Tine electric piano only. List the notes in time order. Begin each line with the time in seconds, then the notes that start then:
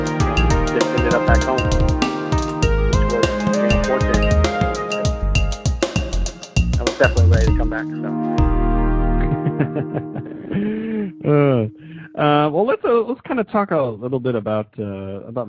Already playing: D#4 G4 A#4 D#5
0.20 G4
0.50 D#4
0.81 D#4
0.98 D#4
1.41 A#4
1.58 D#5
1.72 D#4
2.02 G4
2.32 D#4
2.62 G#4
2.79 G#4
3.23 D#5
3.40 G#5
3.53 G#4
3.84 C5
4.14 G#4
4.44 G#4
4.61 G#4
7.47 D#4
8.38 D#4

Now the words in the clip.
and just ended up back home, which was you know fortunate, I guess. I was definitely ready to come back. So uh, uh, well, let's uh, let's kind of talk a little bit about uh, about